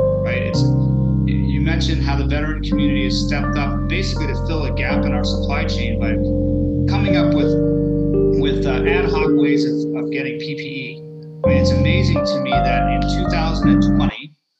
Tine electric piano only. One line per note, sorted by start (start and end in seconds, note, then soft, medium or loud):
0.00 0.54 F3 soft
0.00 0.54 A#3 soft
0.00 0.54 D4 medium
0.00 0.54 A#4 medium
0.00 0.55 C5 medium
0.00 0.54 D5 medium
0.53 1.58 D#3 soft
0.53 1.58 A#3 soft
0.53 1.59 D4 soft
0.53 2.31 A#4 medium
2.71 3.76 G3 soft
2.71 3.76 G#3 soft
2.71 3.77 D4 soft
2.71 3.46 C5 medium
3.44 4.18 D5 medium
4.16 4.91 A#4 medium
4.89 5.99 G3 soft
4.89 5.99 G#3 soft
4.89 5.99 D4 medium
4.89 6.67 C5 medium
6.00 6.32 G3 soft
6.00 6.32 G#3 soft
6.00 6.32 D4 soft
7.08 9.22 F3 soft
7.08 9.22 A#3 soft
7.08 9.23 D4 soft
7.08 7.24 D5 medium
7.43 8.12 A#4 medium
8.14 8.90 G4 medium
8.87 9.03 G#4 medium
9.22 10.30 D#3 soft
9.22 10.65 A#4 medium
9.27 10.31 A#3 soft
9.27 10.31 D4 soft
11.44 12.49 G3 medium
11.44 12.49 G#3 soft
11.44 12.50 D4 medium
11.44 12.12 C5 medium
12.16 12.53 D5 medium
12.52 13.21 F5 medium
13.25 13.59 D#5 medium
13.63 14.10 G3 soft
13.63 14.10 G#3 medium
13.63 14.10 D4 medium
13.63 14.10 D5 medium